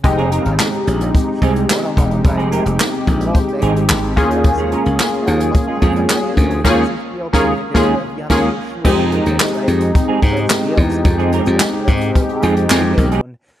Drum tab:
CC |----------------|----------------|----------------|x-----------x---|
HH |xxxx-xxxx-xx-xxx|xxxx-xxxxxxx-xxx|xxxx-xxxx-xx--xx|----------------|
CP |----x-------x---|----x-------x---|----x-------x---|----------------|
SD |----o-------o---|----o-------o---|----o-------o---|o----o--o---o---|
BD |o-------o-o---o-|o-----o-o-----o-|o-------o-o---o-|o----o--o---o---|

CC |x---------------|----------------|
HH |-xxx-xxxx-xx-xxx|xxxx--xxxxxx--xx|
CP |----x-------x---|----x-------x---|
SD |----o-------o---|----o-------o---|
BD |o-------o-o---o-|o-----o-o-----o-|